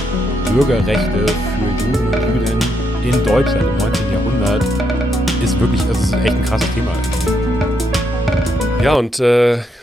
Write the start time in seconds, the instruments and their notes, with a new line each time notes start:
Already playing: analog synth bass E1, ambient pad E3 B3 F#4 G#5, synth arpeggio sound E4, synth keys B4
0.13 synth arpeggio sound F#3
0.28 synth arpeggio sound G#3
0.46 synth arpeggio sound B3, cross-stick, closed hi-hat
0.61 synth arpeggio sound E4, closed hi-hat
0.80 synth arpeggio sound F#3, kick
0.95 synth arpeggio sound F#3, cross-stick
0.97 cross-stick
1.00 cross-stick
1.03 cross-stick
1.05 cross-stick
1.08 cross-stick
1.10 synth arpeggio sound F#3, cross-stick
1.28 synth arpeggio sound B3, cross-stick, snare, closed hi-hat
1.46 synth arpeggio sound E4
1.61 synth arpeggio sound F#3
1.80 synth arpeggio sound G#3, closed hi-hat
1.93 analog synth bass A1, ambient pad A3 C#4, synth arpeggio sound C#4, synth keys A4, kick, closed hi-hat
2.13 synth arpeggio sound E4, cross-stick
2.17 cross-stick
2.23 cross-stick
2.28 synth arpeggio sound A3
2.46 synth arpeggio sound A3, closed hi-hat
2.61 synth arpeggio sound A3, snare, closed hi-hat
2.80 synth arpeggio sound C#4
2.94 synth arpeggio sound E4
3.13 synth arpeggio sound A3, cross-stick, closed hi-hat
3.27 synth arpeggio sound B3, synth keys C#5, closed hi-hat
3.46 synth arpeggio sound C#4, cross-stick
3.60 synth arpeggio sound E4, synth keys B4, kick
3.80 synth arpeggio sound A3, closed hi-hat
3.93 synth arpeggio sound A3, synth keys C#5, kick, snare, closed hi-hat
4.13 synth arpeggio sound A3
4.28 synth arpeggio sound C#4
4.46 synth arpeggio sound E4, closed hi-hat
4.60 analog synth bass B1, synth arpeggio sound F#3, ambient pad F#3 D#4, synth keys B4, kick, closed hi-hat
4.66 closed hi-hat
4.71 closed hi-hat
4.75 closed hi-hat
4.80 synth arpeggio sound B3, cross-stick
4.90 cross-stick
4.94 synth arpeggio sound D#4
5.01 cross-stick
5.13 synth arpeggio sound F#4, closed hi-hat
5.28 synth arpeggio sound F#3, snare, closed hi-hat
5.47 synth arpeggio sound F#3
5.61 synth arpeggio sound F#3
5.80 synth arpeggio sound D#4, kick, cross-stick, closed hi-hat
5.94 synth arpeggio sound F#4, closed hi-hat
6.04 kick
6.13 synth arpeggio sound F#3, cross-stick
6.28 synth arpeggio sound B3, cross-stick
6.46 synth arpeggio sound F#3, closed hi-hat
6.61 synth arpeggio sound F#3, cross-stick, snare, closed hi-hat
6.80 synth arpeggio sound D#4
6.94 synth arpeggio sound D#4, closed hi-hat
7.04 closed hi-hat
7.06 closed hi-hat
7.13 synth arpeggio sound B4, closed hi-hat
7.17 closed hi-hat
7.21 closed hi-hat
7.26 analog synth bass A1, ambient pad A3 B3 C#4, synth arpeggio sound A3, synth keys A4, closed hi-hat
7.46 synth arpeggio sound B3
7.61 synth arpeggio sound C#4, kick, cross-stick
7.80 synth arpeggio sound E4, closed hi-hat
7.93 synth arpeggio sound A3, synth keys C#5, kick, snare, closed hi-hat
8.13 synth arpeggio sound B3
8.28 synth arpeggio sound C#4, kick, cross-stick
8.32 kick, cross-stick
8.37 kick, cross-stick
8.42 cross-stick
8.46 synth arpeggio sound E4, kick, closed hi-hat
8.50 kick
8.56 synth keys B4, kick
8.61 synth arpeggio sound A3, closed hi-hat
8.80 synth arpeggio sound A3, kick, cross-stick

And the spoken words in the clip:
Bürgerrechte für Juden und Jüdinnen in Deutschland im 19. Jahrhundert ist wirklich, also es ist echt ein krasses Thema irgendwie. Ja, und äh,